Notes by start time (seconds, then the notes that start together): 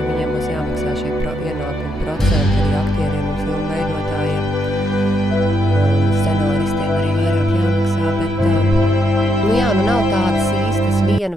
Already playing: D2 D3 B3 D4 F#4 B4 D5 F#5
0.01 D5
0.14 D4 B4 D5
0.28 B3
0.34 F#4 D5 F#5
0.55 D3 D4 B4 D5
0.75 F#4 D5 F#5
0.83 D4
0.95 D4 B4 D5
1.11 B3 F#5
1.16 F#4 D5
1.36 D4 F#4 B4 D5
1.56 F#4 F#5
1.60 D5
1.66 D5
1.77 D4 B4 D5
1.94 B3
1.98 F#4 D5 F#5
2.19 G1 G2 B3 D4 G4 B4 G5, concert bass drum, crash
2.47 B3
2.59 B4 G5
2.73 D5
3.00 B4 G5
3.25 D5
3.38 B4 G5
3.52 G4
3.76 D3 B4 G5
4.03 B3
4.14 B4 G5
4.28 D5
4.53 B4 G5
4.80 D5
4.92 B4 G5
5.05 G4
5.30 G2 E4 B4 E5
5.57 B3
5.70 B4 E5
5.83 E5
6.10 B4 E5
6.36 E5
6.48 B4 E5
6.62 G4
6.87 G2 B4 E5
7.13 B3
7.25 B4 E5
7.38 E5
7.63 B4 E5
7.89 E5
8.00 B4 E5
8.15 G4
8.38 G1 G2 C4 C5 E5
8.42 G5
8.65 C4
8.77 C5 E5
8.91 E5
9.15 C5 E5
9.43 E5
9.55 C5 E5
9.69 G4
9.93 G3 C5 E5
10.19 C4
10.31 C5 E5
10.45 E5
10.69 C5 E5
10.95 E5
11.06 C5 E5